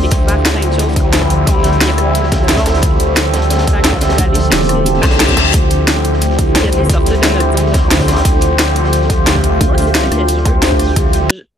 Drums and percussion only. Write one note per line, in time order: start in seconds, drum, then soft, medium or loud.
0.11 kick loud
0.11 closed hi-hat loud
0.11 closed hi-hat medium
0.28 closed hi-hat medium
0.45 snare loud
0.45 closed hi-hat medium
0.62 closed hi-hat medium
0.71 snare medium
0.79 closed hi-hat medium
0.88 snare soft
0.96 kick loud
0.96 closed hi-hat medium
1.13 snare loud
1.13 closed hi-hat medium
1.22 kick medium
1.22 cross-stick soft
1.30 closed hi-hat medium
1.47 kick loud
1.47 closed hi-hat loud
1.63 snare medium
1.63 closed hi-hat medium
1.73 closed hi-hat soft
1.80 snare loud
1.80 closed hi-hat medium
1.89 snare soft
1.98 cross-stick medium
1.98 closed hi-hat medium
2.15 closed hi-hat medium
2.23 snare soft
2.32 kick loud
2.32 snare loud
2.32 closed hi-hat medium
2.49 snare loud
2.49 closed hi-hat medium
2.49 open hi-hat medium
2.57 kick medium
2.57 snare loud
2.57 closed hi-hat medium
2.66 cross-stick soft
2.66 snare loud
2.66 closed hi-hat medium
2.74 snare loud
2.74 closed hi-hat medium
2.82 kick loud
2.82 closed hi-hat loud
3.00 closed hi-hat medium
3.16 snare loud
3.16 closed hi-hat medium
3.16 closed hi-hat loud
3.33 snare loud
3.33 closed hi-hat medium
3.42 closed hi-hat medium
3.50 snare loud
3.50 closed hi-hat medium
3.50 closed hi-hat loud
3.58 snare loud
3.58 closed hi-hat medium
3.67 kick loud
3.67 closed hi-hat medium
3.84 snare loud
3.84 closed hi-hat loud
3.84 closed hi-hat medium
3.93 kick medium
3.93 cross-stick soft
4.01 snare loud
4.01 closed hi-hat medium
4.09 snare loud
4.09 closed hi-hat medium
4.18 kick loud
4.18 closed hi-hat medium
4.18 closed hi-hat loud
4.34 snare medium
4.34 closed hi-hat medium
4.44 closed hi-hat soft
4.52 snare loud
4.52 closed hi-hat loud
4.61 snare soft
4.69 cross-stick medium
4.69 closed hi-hat medium
4.86 closed hi-hat medium
4.86 closed hi-hat loud
4.94 snare soft
5.02 kick loud
5.02 snare loud
5.02 closed hi-hat medium
5.11 snare loud
5.11 closed hi-hat medium
5.20 snare loud
5.20 closed hi-hat medium
5.20 closed hi-hat loud
5.28 kick medium
5.28 snare loud
5.28 closed hi-hat medium
5.37 cross-stick soft
5.37 snare loud
5.37 closed hi-hat medium
5.54 kick loud
5.54 closed hi-hat loud
5.70 closed hi-hat medium
5.87 snare loud
5.87 closed hi-hat medium
5.87 closed hi-hat loud
6.04 closed hi-hat medium
6.13 snare soft
6.21 closed hi-hat medium
6.21 closed hi-hat loud
6.30 snare soft
6.39 kick loud
6.39 closed hi-hat medium
6.55 snare loud
6.55 closed hi-hat medium
6.64 kick medium
6.64 cross-stick soft
6.72 closed hi-hat medium
6.89 kick loud
6.89 closed hi-hat loud
7.06 snare medium
7.06 closed hi-hat medium
7.15 closed hi-hat soft
7.23 snare loud
7.23 closed hi-hat loud
7.32 snare soft
7.40 cross-stick medium
7.40 closed hi-hat medium
7.57 closed hi-hat loud
7.57 closed hi-hat medium
7.66 snare soft
7.74 kick loud
7.74 snare loud
7.74 closed hi-hat medium
7.91 snare loud
7.91 closed hi-hat medium
7.91 open hi-hat medium
7.99 kick medium
7.99 snare medium
7.99 closed hi-hat medium
8.08 cross-stick soft
8.08 snare loud
8.08 closed hi-hat medium
8.16 snare loud
8.16 closed hi-hat medium
8.25 kick loud
8.25 closed hi-hat medium
8.25 closed hi-hat loud
8.41 closed hi-hat medium
8.59 snare loud
8.59 closed hi-hat medium
8.76 closed hi-hat medium
8.84 snare medium
8.93 closed hi-hat medium
9.02 snare soft
9.10 kick loud
9.10 closed hi-hat medium
9.27 snare loud
9.27 closed hi-hat medium
9.27 closed hi-hat loud
9.35 kick medium
9.35 cross-stick soft
9.43 closed hi-hat medium
9.61 kick loud
9.61 closed hi-hat medium
9.78 snare medium
9.78 closed hi-hat medium
9.87 closed hi-hat soft
9.94 snare loud
9.94 closed hi-hat medium
10.03 snare soft
10.12 cross-stick medium
10.12 closed hi-hat medium
10.28 closed hi-hat loud
10.28 closed hi-hat medium
10.37 snare soft
10.45 kick loud
10.45 closed hi-hat medium
10.62 snare loud
10.62 closed hi-hat medium
10.71 kick medium
10.79 cross-stick soft
10.79 closed hi-hat medium
10.79 open hi-hat medium
10.96 kick loud
10.96 closed hi-hat medium
11.13 closed hi-hat medium